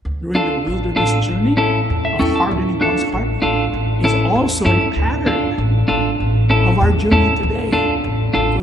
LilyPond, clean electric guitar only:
\new Staff \with { instrumentName = "Clean electric guitar" } { \time 4/4 \key d \minor \tempo 4 = 195 r4 <d' f' a'>8 r4. <d' f' a'>8 r8 | r4 <cis' e' a'>8 r4 e''8 <cis' e' a' g''>8 a''8 | r4 <d' f' a'>8 r4. <d' f' a'>8 r8 | r4 <cis' e' a'>8 r4. <cis' e' a'>8 r8 |
r4 <d' f' a'>8 r4. <d' f' a'>8 r8 | r4 <cis' e' a'>8 r4. <cis' e' a'>8 r8 | r4 <d' f' a'>8 r4. <d' f' a'>8 r8 | }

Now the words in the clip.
during the wilderness journey of hardening one's heart is also a pattern of our journey today for